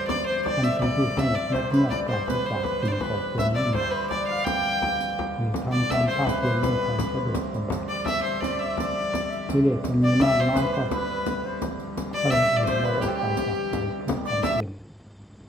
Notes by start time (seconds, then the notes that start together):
Already playing: G2 D3 C5 E5
0.08 D5, riq, frame drum
0.26 C5, frame drum
0.45 D5, riq, frame drum
0.64 E5, riq, frame drum
0.81 D5, frame drum
0.99 D5, riq, frame drum
1.16 G2 E5, riq, frame drum
1.20 D3 F5
1.25 E5
1.35 D5
1.50 C5 D5
1.54 C5, riq, frame drum
1.72 B4, riq, frame drum
1.90 D5, riq, frame drum
2.07 C5
2.27 B4, riq, frame drum
2.44 C5
2.64 B4, riq, frame drum
2.81 C5, riq, frame drum
2.88 C5 D5
3.00 B4, riq, frame drum
3.37 E5, riq, frame drum
3.55 D5
3.74 C5, riq, frame drum
3.91 B4
4.09 D5, riq, frame drum
4.27 F5
4.45 G5, riq, frame drum
4.82 frame drum
5.01 riq
5.19 frame drum
5.54 G2 D3, riq, frame drum
5.72 D5
5.89 E5, riq, frame drum
6.08 C5
6.24 B4, frame drum
6.29 riq
6.42 C5, riq
6.61 B4, riq, frame drum
6.99 riq, frame drum
7.16 C5
7.34 riq, frame drum
7.54 riq
7.70 riq, frame drum
7.88 D5
8.05 E5, riq, frame drum
8.23 C5
8.41 D5, riq, frame drum
8.59 E5, riq
8.70 E5
8.77 D5, riq, frame drum
9.13 riq, frame drum
9.30 E5, riq
9.49 riq, frame drum
9.84 G2 D3, riq, frame drum
10.02 D5
10.20 E5, riq, frame drum
10.39 C5
10.55 B4, riq, frame drum
10.73 C5, riq
10.90 B4, riq, frame drum
11.26 riq, frame drum
11.44 C5
11.62 riq, frame drum
11.80 riq
11.97 riq, frame drum
12.14 D5
12.30 E5, riq, frame drum
12.35 E5
12.57 D5
12.61 D5
12.65 C5, riq, frame drum
12.70 C5
12.85 B4, riq
13.02 G4, riq, frame drum
13.09 A4
13.15 G4
13.37 riq, frame drum
13.55 riq
13.73 riq, frame drum
14.08 G2 D3, riq, frame drum
14.25 D5
14.43 E5, riq, frame drum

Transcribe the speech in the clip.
อันเป็นที่สงบงบเงียบปราศจากสิ่งก่อควรวุ่นวายอันนี้ทำความภาคเพียรด้วยความสะดวกสบายกิเลสจะมีมากน้อยก็ค่อยหลุดลอยออกไปจากใจ เพราะความเพียร